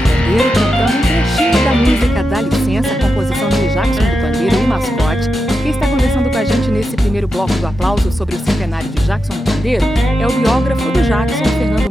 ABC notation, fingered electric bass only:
X:1
M:4/4
L:1/8
Q:"Swing" 1/4=121
K:Ebmix
V:1 name="Fingered electric bass" clef=bass
E,,,2 G,,,2 B,,,2 =D,,2 | E,,,2 G,,,2 G,,,2 G,,,2 | E,,,2 G,,,2 G,,,2 G,,,2 | E,,,2 G,,,2 G,,,2 G,,,2 |
E,,,2 G,,,2 G,,,2 G,,,2 | A,,,2 C,,2 C,,2 C,,2 |]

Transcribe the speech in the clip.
Pandeiro cantando um trechinho da música Dá Licença, composição de Jackson do Pandeiro e Mascote. Quem está conversando com a gente nesse primeiro bloco do aplauso sobre o centenário de Jackson do Pandeiro é o biógrafo do Jackson, Fernando